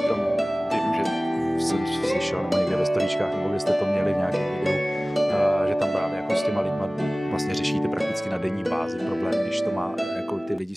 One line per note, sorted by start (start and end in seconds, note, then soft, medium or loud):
0.00 0.70 D3 medium
0.00 2.63 E3 medium
0.00 2.63 B3 medium
0.00 2.62 D4 medium
0.00 2.63 G4 medium
0.00 0.27 D5 loud
0.05 1.20 E1 medium
0.05 2.63 E2 medium
0.05 1.69 G4 medium
0.27 0.38 C#5 loud
0.39 0.68 E5 medium
0.70 2.62 E3 medium
0.70 1.01 A5 loud
1.04 1.68 G3 medium
1.04 2.03 G5 loud
1.36 1.65 E1 medium
1.69 1.97 E1 medium
1.69 2.67 G3 medium
1.69 4.32 D4 medium
1.69 2.63 G4 medium
2.02 2.30 E1 medium
2.02 2.52 C#5 medium
2.34 2.63 C#2 medium
2.52 2.99 D5 loud
2.66 5.28 D2 medium
2.66 3.82 D2 loud
2.66 7.93 D3 medium
2.66 7.93 A3 medium
2.66 7.93 D4 medium
2.66 7.93 F#4 medium
2.66 4.31 F#4 medium
3.00 3.66 E5 medium
3.32 5.95 D3 medium
3.66 4.31 A3 medium
3.66 4.34 D5 medium
3.98 4.27 D2 medium
4.30 4.60 D2 medium
4.30 6.30 A3 medium
4.30 6.98 D4 medium
4.30 5.27 F#4 medium
4.30 4.63 B4 medium
4.64 4.93 D2 medium
4.64 5.11 C#5 medium
4.97 5.26 D2 medium
5.16 5.77 D5 medium
5.29 7.97 D2 medium
5.29 6.47 D2 medium
5.29 6.96 F#4 medium
5.81 6.27 E5 medium
5.96 10.58 D3 medium
6.30 6.97 A3 medium
6.30 7.60 D5 medium
6.62 6.92 D2 medium
6.97 7.26 D2 medium
6.97 7.94 A3 medium
6.97 7.94 D4 medium
6.97 7.95 F#4 medium
7.29 7.59 D2 medium
7.64 7.93 D2 medium
7.97 8.27 A1 medium
7.97 10.58 A2 medium
7.97 9.00 E4 soft
7.97 8.68 C#5 medium
8.30 9.19 A1 medium
8.65 8.99 B3 soft
8.65 9.28 B4 medium
8.98 9.65 G3 soft
8.98 10.58 B3 soft
8.98 10.58 E4 medium
9.31 10.48 A2 medium
9.31 9.94 D5 medium
9.65 10.58 G3 soft
9.98 10.44 E5 medium